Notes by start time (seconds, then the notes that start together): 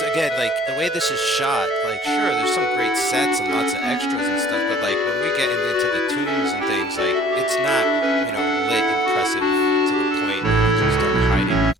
Already playing: A4 E5
0.30 B4
0.66 C#5
0.83 B4
1.00 A4 C#5
1.53 D5
1.70 E5
1.87 F#5
2.05 D4 A4 F#5
2.42 F#4
2.59 B4
2.77 E4 A4
2.96 G4
3.12 D4 F#4
3.47 C#4 A4
3.81 B3 C#5
4.00 C#4
4.17 D4 B4 D5
4.52 E4
4.70 A4
4.87 F#4 G#4
5.05 B4
5.21 G#4
5.40 F#4
5.57 G#4
5.74 F#4
5.91 E4
6.08 D4
6.26 C#4 A4 E5
6.44 F#5
6.60 E4 G4 G5
6.78 A5
6.97 F#4 A4 D5
7.14 E5
7.31 G4
7.48 F#4
7.65 E4 A4
7.83 D4
8.01 C#4 B4
8.37 D4 A4 F#5
8.71 E4
9.05 F#4
9.22 E4
9.40 D4 F#4 A5
9.93 G4
10.11 A4
10.27 B4
10.43 A1 A2 E4 A4 C#5
10.79 C#2 C#3
10.97 F#4
11.13 B1 B2 E4
11.30 D4
11.48 A1 A2 C#4 C#5 E5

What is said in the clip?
again, like the way this is shot, like sure, there's some great sets and lots of extras and stuff, but like when we get in, into the tombs and things, like it's not you know lit impressive to the point where you can start hiding